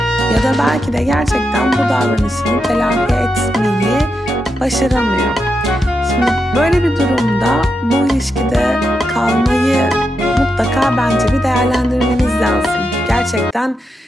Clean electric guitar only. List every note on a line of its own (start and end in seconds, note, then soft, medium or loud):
0.19 0.30 A#3 medium
0.19 0.31 C#4 medium
0.19 0.31 F#4 medium
0.63 0.75 A#3 medium
0.63 0.75 C#4 loud
0.63 0.76 F#4 loud
1.09 1.20 A#3 medium
1.09 1.21 C#4 medium
1.09 1.21 F#4 medium
1.55 1.66 G#3 medium
1.55 1.66 C#4 medium
1.55 1.67 F4 medium
2.00 2.11 G#3 medium
2.00 2.12 C#4 medium
2.00 2.12 F4 medium
2.45 2.57 G#3 medium
2.45 2.57 C#4 medium
2.45 2.58 F4 medium
2.90 3.02 G#3 medium
2.90 3.02 C#4 medium
2.90 3.03 F4 medium
3.37 3.48 A#3 medium
3.37 3.49 C#4 medium
3.37 3.49 F#4 medium
3.82 3.94 A#3 medium
3.82 3.94 C#4 medium
3.82 3.95 F#4 medium
4.28 4.39 A#3 medium
4.28 4.40 C#4 loud
4.28 4.40 F#4 medium
4.72 4.84 A#3 medium
4.72 4.85 C#4 medium
4.72 4.85 F#4 medium
5.18 5.30 G#3 medium
5.18 5.30 C#4 medium
5.18 5.31 F4 medium
5.64 5.75 G#3 medium
5.64 5.76 C#4 medium
5.64 5.76 F4 medium
6.09 6.21 G#3 medium
6.09 6.21 C#4 loud
6.09 6.22 F4 loud
6.53 6.65 G#3 medium
6.53 6.66 C#4 medium
6.53 6.66 F4 medium
6.99 7.11 A#3 medium
6.99 7.12 C#4 medium
6.99 7.12 F#4 medium
7.45 7.57 A#3 medium
7.45 7.57 C#4 medium
7.45 7.58 F#4 medium
7.90 8.02 A#3 medium
7.90 8.03 C#4 medium
7.90 8.03 F#4 loud
8.36 8.47 A#3 medium
8.36 8.48 C#4 medium
8.36 8.48 F#4 medium
8.81 8.93 G#3 medium
8.81 8.94 C#4 medium
8.81 8.94 F4 loud
9.28 9.39 G#3 medium
9.28 9.40 C#4 medium
9.28 9.40 F4 medium
9.73 9.85 G#3 medium
9.73 9.85 C#4 medium
9.73 9.85 F4 medium
10.18 10.30 G#3 medium
10.18 10.30 C#4 medium
10.18 10.31 F4 medium
10.64 10.76 A#3 medium
10.64 10.76 C#4 medium
10.64 10.77 F#4 medium
11.10 11.21 A#3 medium
11.10 11.21 C#4 medium
11.10 11.22 F#4 medium
11.55 11.66 A#3 medium
11.55 11.67 C#4 medium
11.55 11.67 F#4 loud
12.00 12.12 A#3 medium
12.00 12.12 C#4 medium
12.00 12.13 F#4 loud
12.47 12.58 G#3 medium
12.47 12.59 C#4 medium
12.47 12.59 F4 loud
12.92 13.03 G#3 medium
12.92 13.04 C#4 medium
12.92 13.04 F4 loud
13.37 13.49 G#3 medium
13.37 13.49 C#4 medium
13.37 13.50 F4 loud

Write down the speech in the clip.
Ya da belki de gerçekten bu davranışını telafi etmeyi başaramıyor. Şimdi böyle bir durumda bu ilişkide kalmayı mutlaka bence bir değerlendirmeniz lazım. Gerçekten